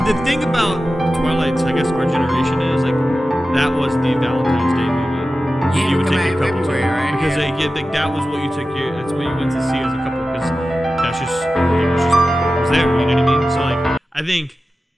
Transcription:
0.00 0.96 E2 medium
0.00 1.00 G5 medium
0.00 0.23 C6 medium
0.05 0.35 E3 medium
0.15 0.37 G4 medium
0.29 0.52 C5 medium
0.42 0.73 E3 medium
0.42 0.65 G4 medium
0.57 0.71 A4 medium
0.61 0.81 F3 medium
0.70 0.94 G4 medium
0.81 1.11 E3 medium
0.85 1.08 C5 medium
1.00 2.11 E2 medium
1.00 1.22 G5 medium
1.14 1.37 C6 medium
1.19 1.49 C4 medium
1.28 1.51 G4 medium
1.42 1.65 C5 medium
1.56 1.87 E3 medium
1.56 1.79 G4 medium
1.71 1.94 F3 medium
1.71 1.86 A4 medium
1.85 2.08 G4 medium
1.95 2.14 E3 medium
2.00 2.14 C5 medium
2.14 3.26 F2 medium
2.14 2.37 A5 medium
2.29 2.52 C6 medium
2.34 2.64 C3 medium
2.43 2.66 A4 medium
2.57 2.80 C5 medium
2.71 3.02 C3 medium
2.71 2.94 A4 medium
2.86 3.00 B4 medium
2.92 3.10 D3 medium
3.01 3.23 A4 medium
3.10 3.40 C3 medium
3.15 3.38 C5 medium
3.31 4.42 F2 medium
3.31 3.53 A5 medium
3.44 3.67 C6 medium
3.49 3.79 C4 medium
3.59 3.81 A4 medium
3.73 3.96 C5 medium
3.88 4.18 C3 medium
3.88 4.10 A4 medium
4.02 4.16 B4 medium
4.07 4.25 D3 medium
4.16 4.39 A4 medium
4.27 4.45 C3 medium
4.31 4.45 C5 medium
4.45 5.57 F2 medium
4.45 4.67 G#5 medium
4.59 4.82 C6 medium
4.64 4.94 C3 medium
4.73 4.96 G#4 medium
4.88 5.11 D5 medium
5.03 5.34 C3 medium
5.03 5.26 G#4 medium
5.17 5.32 A4 medium
5.22 5.41 D3 medium
5.32 5.55 G#4 medium
5.42 5.61 C3 medium
5.47 5.61 D5 medium
5.61 6.78 F#2 medium
5.61 5.85 A5 medium
5.76 6.00 C6 medium
5.81 6.13 F#3 medium
5.91 6.15 A4 medium
6.05 6.29 D5 medium
6.21 6.53 F#3 medium
6.21 6.45 A4 medium
6.36 6.51 B4 medium
6.41 6.61 G3 soft
6.51 6.75 A4 medium
6.61 6.81 F#3 medium
6.67 6.82 D5 medium
6.82 8.01 G2 medium
6.82 7.06 G5 medium
6.98 7.22 C6 medium
7.03 7.36 G3 medium
7.12 7.37 G4 medium
7.28 7.53 E5 medium
7.43 7.76 G3 medium
7.43 7.67 G4 medium
7.59 7.74 A4 medium
7.65 7.84 A3 soft
7.75 7.99 G4 medium
7.84 8.04 G3 soft
7.89 8.04 E5 medium
8.03 9.21 G2 medium
8.03 8.28 G5 medium
8.19 8.43 B5 medium
8.25 8.57 D3 soft
8.34 8.59 G4 medium
8.50 8.74 D5 medium
8.65 8.97 D3 medium
8.65 8.89 G4 medium
8.81 8.95 A4 medium
8.86 9.05 E3 soft
8.96 9.19 G4 medium
9.06 9.25 D3 medium
9.11 9.25 D5 medium
9.25 10.37 C2 medium
9.40 9.63 C4 medium
9.55 9.78 E5 medium
9.69 9.92 G5 medium
9.84 10.06 E6 medium
9.98 10.21 G5 medium
10.12 10.35 C5 medium
10.27 10.41 E5 medium
10.41 11.52 E2 medium
10.57 10.79 B3 medium
10.70 10.93 E5 medium
10.84 11.07 G5 medium
10.98 11.21 E6 loud
11.12 11.35 G5 medium
11.27 11.50 B4 medium
11.41 11.55 E5 medium
11.55 12.67 F1 medium
11.55 12.67 F2 medium
11.70 11.93 A3 medium
11.84 12.07 D5 medium
11.98 12.21 F5 medium
12.12 12.36 D6 loud
12.28 12.50 F5 medium
12.42 12.65 A4 medium
12.56 12.79 D5 medium
12.69 12.93 C3 medium
12.84 13.07 A3 medium
12.99 13.22 D5 medium
13.12 13.35 F5 medium
13.27 13.50 D6 medium
13.42 13.64 F5 medium
13.56 13.79 A4 medium
13.70 13.84 D5 medium
13.85 13.97 C2 loud

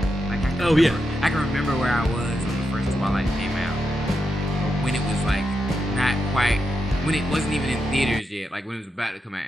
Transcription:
0.00 0.39 G1 loud
0.00 0.42 G2 medium
0.00 0.42 D3 loud
0.00 0.42 G3 loud
0.00 kick loud
0.00 crash medium
0.43 0.81 F1 loud
0.43 0.82 F2 loud
0.43 0.83 C3 loud
0.43 0.83 F3 loud
0.43 kick loud
0.43 crash medium
0.83 2.01 D1 loud
0.83 2.04 D2 loud
0.83 2.04 A2 loud
0.83 2.05 D3 loud
0.83 snare loud
0.83 crash medium
1.24 crash medium
1.65 crash medium
2.05 2.43 F1 loud
2.05 2.46 F2 medium
2.05 2.46 C3 loud
2.05 2.46 F3 loud
2.05 kick loud
2.05 crash medium
2.46 3.23 C2 medium
2.46 3.26 C3 medium
2.46 3.26 G3 loud
2.46 3.26 C4 loud
2.46 snare medium
2.86 mid tom loud
3.07 floor tom loud
3.26 4.04 D1 medium
3.26 4.06 D2 medium
3.26 4.07 A2 medium
3.26 4.07 D3 medium
3.26 kick loud
3.26 crash loud
3.49 snare soft
3.67 crash medium
4.07 5.26 G1 loud
4.07 5.28 G2 loud
4.07 5.28 D3 loud
4.07 5.28 G3 medium
4.07 snare loud
4.07 crash medium
4.48 crash medium
4.88 crash loud
5.10 snare soft
5.28 5.67 C2 loud
5.28 5.69 C3 medium
5.28 5.69 G3 medium
5.28 5.69 C4 loud
5.28 kick loud
5.28 crash medium
5.68 6.87 G1 medium
5.68 6.90 G2 loud
5.68 6.91 D3 medium
5.68 6.90 G3 loud
5.68 snare loud
5.68 crash medium
6.10 crash medium
6.50 kick loud
6.50 crash medium
6.91 7.29 F1 loud
6.91 7.31 F2 loud
6.91 7.31 C3 loud
6.91 7.31 F3 loud
6.91 kick loud
6.91 crash medium
7.31 8.21 D1 loud
7.31 8.21 D2 loud
7.31 8.21 A2 loud
7.31 8.21 D3 loud
7.31 snare loud
7.31 crash medium
7.73 crash medium
8.13 crash medium

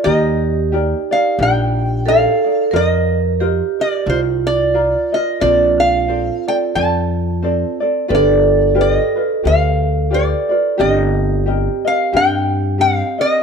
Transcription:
0.04 0.92 D#2 loud
0.04 0.72 D#4 medium
0.04 2.12 G4 medium
0.04 0.71 G4 medium
0.04 0.71 A#4 medium
0.04 0.67 D#5 medium
0.72 1.11 D#4 medium
0.72 1.10 G4 medium
0.72 1.11 A#4 medium
0.72 1.10 D5 medium
1.11 1.39 D#4 soft
1.11 1.39 A#4 medium
1.11 1.39 D5 medium
1.11 1.40 F5 medium
1.39 2.26 A#1 loud
1.39 2.07 D#4 medium
1.39 2.05 G4 medium
1.39 2.73 A#4 medium
1.39 2.07 D5 medium
1.39 2.08 G5 medium
2.06 2.45 D#4 medium
2.06 2.44 G4 medium
2.06 2.75 A4 loud
2.06 2.43 D5 medium
2.06 2.76 F5 medium
2.44 2.73 D#4 soft
2.44 2.72 D5 medium
2.71 3.60 F2 loud
2.71 3.40 F4 medium
2.71 3.41 A#4 loud
2.71 3.41 A#4 medium
2.71 3.40 C5 medium
2.71 3.40 D#5 medium
2.76 3.81 D#5 medium
3.40 3.79 F4 medium
3.40 4.09 G4 medium
3.40 3.79 A#4 medium
3.40 3.79 C5 medium
3.40 3.79 D#5 medium
3.80 4.06 F4 soft
3.80 4.07 A#4 soft
3.80 4.09 D5 medium
4.06 4.94 C2 medium
4.06 5.39 F4 medium
4.06 4.74 F4 medium
4.06 4.74 A#4 medium
4.06 4.74 C5 medium
4.06 4.20 C5 medium
4.47 5.14 D5 medium
4.74 5.13 F4 medium
4.74 5.13 A#4 medium
4.74 5.12 C5 medium
5.12 5.41 F4 soft
5.12 5.42 A#4 soft
5.12 5.41 D#5 medium
5.40 6.29 A#1 loud
5.40 6.07 C4 medium
5.40 7.77 F4 medium
5.40 6.08 A4 medium
5.40 6.07 C5 medium
5.40 5.81 D5 loud
5.40 6.09 D5 medium
5.80 6.48 F5 medium
6.08 6.47 C4 medium
6.08 6.47 A4 medium
6.08 6.47 C5 medium
6.08 6.46 D5 medium
6.48 6.75 C4 soft
6.48 6.76 A4 soft
6.48 6.76 D5 medium
6.48 6.56 G5 medium
6.75 7.63 F2 medium
6.75 7.41 C4 medium
6.75 7.42 A4 medium
6.75 7.41 C5 medium
6.75 7.44 D5 medium
6.75 7.77 A5 medium
7.42 7.81 C4 medium
7.42 7.81 A4 medium
7.42 7.81 C5 medium
7.42 7.79 D5 medium
7.80 8.08 C4 medium
7.80 8.08 A4 medium
7.80 8.08 D5 medium
8.08 8.97 G1 loud
8.08 8.74 F4 medium
8.08 8.75 G4 medium
8.08 10.74 A4 loud
8.08 8.74 B4 medium
8.08 8.76 D5 medium
8.15 8.80 D5 medium
8.75 9.15 F4 medium
8.75 9.15 G4 medium
8.75 9.14 B4 medium
8.81 9.48 D#5 medium
9.16 9.43 F4 soft
9.16 9.44 B4 soft
9.43 10.32 D2 medium
9.43 10.10 F4 medium
9.43 10.10 G4 medium
9.43 10.11 B4 medium
9.43 10.11 D5 medium
9.43 10.15 F5 loud
10.10 10.50 F4 medium
10.10 10.50 G4 medium
10.10 10.49 B4 medium
10.10 10.48 D5 medium
10.10 10.80 D5 medium
10.49 10.78 F4 soft
10.49 10.77 B4 soft
10.49 10.78 D5 medium
10.78 11.67 G1 loud
10.78 11.46 C4 medium
10.78 11.45 G4 medium
10.78 13.43 G4 loud
10.78 11.46 A#4 medium
10.78 11.47 D#5 medium
10.78 11.43 D#5 medium
11.46 11.85 C4 medium
11.46 11.85 G4 medium
11.46 11.85 A#4 medium
11.46 11.83 D#5 medium
11.85 12.13 C4 soft
11.85 12.13 A#4 medium
11.85 12.13 D#5 medium
11.85 12.15 F5 medium
12.13 13.01 G2 medium
12.13 12.79 C4 medium
12.13 12.77 G4 medium
12.13 12.79 A#4 medium
12.13 12.80 D#5 medium
12.17 12.81 G5 loud
12.78 13.18 C4 medium
12.78 13.18 G4 medium
12.78 13.18 A#4 medium
12.78 13.17 D#5 medium
12.78 13.20 F5 loud
13.18 13.43 C4 soft
13.18 13.43 A#4 medium
13.18 13.43 D#5 medium

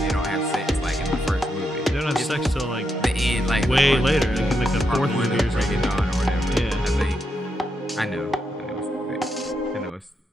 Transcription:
0.00 2.45 D#3 loud
0.00 3.67 D#4 medium
0.00 2.45 G4 medium
0.00 9.90 A#4 medium
0.00 2.45 F5 loud
0.10 0.22 D#1 medium
0.10 kick loud
0.10 closed hi-hat medium
0.25 closed hi-hat medium
0.54 closed hi-hat soft
0.54 percussion blips medium
0.69 0.93 G1 medium
0.69 kick loud
0.69 snare loud
0.69 closed hi-hat medium
0.84 open hi-hat soft
0.88 open hi-hat medium
0.93 open hi-hat medium
0.98 1.23 D#1 medium
1.06 closed hi-hat soft
1.13 percussion blips medium
1.28 kick loud
1.28 closed hi-hat medium
1.42 closed hi-hat medium
1.42 percussion blips medium
1.86 kick loud
1.86 snare loud
1.86 closed hi-hat medium
2.01 closed hi-hat soft
2.11 closed hi-hat soft
2.16 open hi-hat medium
2.16 percussion blips medium
2.21 closed hi-hat soft
2.31 closed hi-hat soft
2.45 2.57 F#1 loud
2.45 7.16 F#3 medium
2.45 kick loud
2.45 closed hi-hat medium
2.60 closed hi-hat medium
2.88 8.30 C#3 medium
2.88 closed hi-hat soft
3.04 3.28 A#1 medium
3.04 kick loud
3.04 snare loud
3.04 closed hi-hat medium
3.04 percussion blips medium
3.19 open hi-hat medium
3.34 3.58 F#1 medium
3.34 7.16 F#5 medium
3.48 9.90 G#4 medium
3.48 closed hi-hat soft
3.63 4.77 F#1 medium
3.63 kick loud
3.63 closed hi-hat medium
3.78 closed hi-hat medium
3.78 percussion blips medium
3.92 percussion blips medium
4.07 closed hi-hat soft
4.10 closed hi-hat soft
4.12 closed hi-hat soft
4.14 closed hi-hat soft
4.17 closed hi-hat soft
4.19 snare loud
4.19 closed hi-hat soft
4.22 kick loud
4.22 closed hi-hat medium
4.36 closed hi-hat medium
4.51 open hi-hat medium
4.51 percussion blips loud
4.66 open hi-hat medium
4.66 percussion blips medium
4.68 open hi-hat soft
4.71 open hi-hat soft
4.73 open hi-hat soft
4.76 open hi-hat soft
4.78 4.93 F#1 loud
4.78 kick loud
4.78 closed hi-hat medium
4.78 open hi-hat soft
4.95 closed hi-hat medium
4.95 percussion blips medium
5.25 closed hi-hat soft
5.39 5.64 A#1 medium
5.39 kick loud
5.39 snare loud
5.39 closed hi-hat medium
5.39 percussion blips medium
5.61 open hi-hat medium
5.69 5.93 F#1 medium
5.83 snare medium
5.83 percussion blips medium
5.91 closed hi-hat soft
5.98 6.38 A#1 loud
5.98 kick loud
6.13 closed hi-hat medium
6.15 closed hi-hat soft
6.18 closed hi-hat soft
6.20 closed hi-hat soft
6.23 closed hi-hat soft
6.25 closed hi-hat soft
6.25 percussion blips medium
6.42 6.88 F#1 loud
6.42 closed hi-hat soft
6.47 closed hi-hat soft
6.52 closed hi-hat soft
6.57 kick loud
6.57 cross-stick medium
6.57 snare loud
6.57 closed hi-hat medium
6.72 cross-stick medium
6.72 closed hi-hat medium
6.86 7.11 C#2 medium
6.86 open hi-hat medium
7.01 cross-stick medium
7.01 closed hi-hat soft
7.11 closed hi-hat soft
7.16 9.90 C4 medium
7.16 9.90 D#4 medium
7.16 9.90 C5 medium
7.21 closed hi-hat soft
7.60 percussion blips soft
7.89 open hi-hat medium
8.33 percussion blips medium
9.22 open hi-hat medium
9.22 percussion blips soft
9.27 open hi-hat medium
9.31 open hi-hat soft
9.36 open hi-hat soft
9.40 open hi-hat soft
9.44 open hi-hat soft
9.46 open hi-hat soft

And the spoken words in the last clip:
They don't have sex like in the first movie. they don't have It's sex till like the end, like way later, like in, like, the fourth one movie or something. Breaking Dawn or whatever. Yeah. I think. I know, I know it's, I know it's.